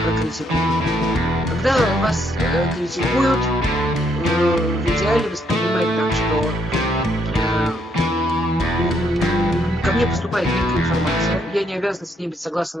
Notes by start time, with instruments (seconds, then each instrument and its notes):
Already playing: fingered electric bass A1, overdriven electric guitar A2
0.22 ride
0.39 snare
0.51 fingered electric bass E2, overdriven electric guitar E3, tonewheel organ E5, snare
0.69 snare
0.82 fingered electric bass A1, overdriven electric guitar A2
0.86 snare
1.01 snare
1.13 fingered electric bass E1, overdriven electric guitar E2, tonewheel organ D4 F#4 G#4, kick, ride
1.17 tonewheel organ B4
1.45 fingered electric bass E1, overdriven electric guitar E2, tonewheel organ D4 F#4 G#4 B4, ride
1.76 fingered electric bass G1, overdriven electric guitar G2, snare, ride
2.07 fingered electric bass E1, overdriven electric guitar E2, ride
2.39 fingered electric bass E1, overdriven electric guitar E2, kick, ride
2.71 ride
2.88 snare
3.00 fingered electric bass B1, overdriven electric guitar B2, snare, ride
3.34 ride
3.62 fingered electric bass D2, overdriven electric guitar D3, tonewheel organ E4 F#4 A4 C5, kick, ride
3.95 fingered electric bass D2, overdriven electric guitar D3, tonewheel organ E4 A4 C5 F#5, ride
4.25 fingered electric bass F2, overdriven electric guitar F3, snare, ride
4.56 fingered electric bass D2, overdriven electric guitar D3, ride
4.87 fingered electric bass D2, overdriven electric guitar D3, kick, ride
5.19 ride
5.49 fingered electric bass A2, overdriven electric guitar A3, snare, ride
5.82 ride
6.10 fingered electric bass A1, overdriven electric guitar A2, tonewheel organ E4 G4 B4 C#5, kick, ride
6.41 fingered electric bass A1, overdriven electric guitar A2, tonewheel organ E4 G4 B4 C#5, ride
6.72 fingered electric bass C2, overdriven electric guitar C3, snare, ride
7.04 fingered electric bass A1, overdriven electric guitar A2, ride
7.35 fingered electric bass A1, overdriven electric guitar A2, kick, ride
7.66 ride
7.96 fingered electric bass E2, overdriven electric guitar E3, snare, ride
8.29 ride
8.60 fingered electric bass E1, overdriven electric guitar E2, tonewheel organ F#4 G#4 B4 D5, kick, ride
8.89 fingered electric bass E1, overdriven electric guitar E2, tonewheel organ F#4 G#4 B4 E5, ride
9.19 fingered electric bass G1, overdriven electric guitar G2, snare, ride
9.51 fingered electric bass E1, overdriven electric guitar E2, ride
9.84 fingered electric bass E1, overdriven electric guitar E2, kick
9.99 high tom
10.15 mid tom
10.32 snare
10.45 fingered electric bass B1, overdriven electric guitar B2, snare
10.61 kick
10.76 fingered electric bass E1, overdriven electric guitar E2, kick
10.93 snare
11.06 fingered electric bass A1, overdriven electric guitar A2 E3 A3, tonewheel organ F#4 G4 B4 C#5, snare, ride bell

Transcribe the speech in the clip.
про критику. Когда вас э, критикуют, в идеале воспринимать так, что ко мне поступает некая информация, я не обязана с ней быть согласна